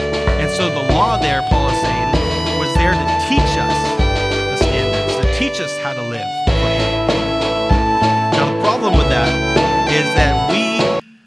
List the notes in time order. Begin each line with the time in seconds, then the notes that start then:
Already playing: D2 D3 A3 D4 F#4
0.00 D5
0.12 snare
0.27 F#2, kick, snare
0.58 A2, snare
0.89 A#1 F#5, kick, snare
1.21 D4, snare
1.51 A1 A2 E3 A3 D4 E4 A4 A5, kick, snare
1.67 A3, snare
1.82 A1 D4, snare
1.98 A3 D4 E4 A4
2.12 E2 A2 D3 E3 A3 D4 E4 A4 B5, kick, snare
2.29 A3, snare
2.44 E3 A3 D4 E4 A4, snare
2.59 A3 D4 E4 A4
2.75 E2 D4 A5, kick, snare
2.91 E4, snare
3.05 E2 A3 D4 E4 A4 A5, snare
3.21 A3 D4 E4 A4
3.37 D2 A2 E3 A3 D4 E4 A4 A5, kick, snare
3.54 A3
3.68 A3 D4 E4 A4, snare
3.84 A3 D4 E4 A4, snare
3.98 G1 G2 G3 D4 G4 B4 G5, kick, snare
4.14 B3, snare
4.30 D4, snare
4.45 D4 G4 B4
4.61 G1 D3 G3 D4 G4 B4 E5, kick, snare
4.77 B3, snare
4.92 G3 D4 G4 B4, snare
5.07 B3 D4 G4 B4, snare
5.23 D5, kick, crash
6.16 F#5
6.46 A1 A2 E3 A3 C#4 E4 A4 C#5 E5, kick, snare, crash
6.63 A3
6.78 A3 C#4 E4 C#5, snare
6.93 E4
7.08 A2 E3 A3 C#4 E4 A4 C#5 E5, snare
7.24 A3
7.39 E3 A3 C#4 E4 A4 C#5, snare
7.55 A3 C#4 E4 A4
7.70 A2 A3 C#4 E4 C#5 A5, kick, snare
7.85 A3 C#4 E4 A4
8.01 A2 A3 C#4 E4 A4 C#5, snare
8.17 A3 C#4 E4 A4
8.32 A2 E3 A3 C#4 E4 A4 C#5, snare
8.47 A3
8.62 A3 C#4 E4 F#4 A4, snare
8.78 A3 C#4 E4 A4
8.86 F#5
8.93 A1 C#2 A2 E3 F#3 A3 C#4 E4 A4 C#5 E5, kick, snare
9.10 A3
9.24 A3 C#4 E4 C#5 G5, snare
9.42 E4
9.55 A2 E3 A3 C#4 E4 A4 C#5 A5, snare
9.72 A3
9.86 E3 A3 C#4 E4 A4 B4 G5, snare
10.01 A3 C#4 E4 A4
10.16 A1 A3 C#4 E4 G4 F#5, kick, snare
10.32 A3 C#4 E4 A4
10.47 A3 C#4 E4 A4 E5, snare
10.51 E4 E5
10.63 A3 C#4 E4 A4
10.78 A2 E3 A3 C#4 E4 F#4 A4 C#5, snare
10.96 A3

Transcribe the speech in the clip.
And so, the law there, Paul is saying, was there to teach us the standards, to teach us how to live for him. Now, the problem with that is that we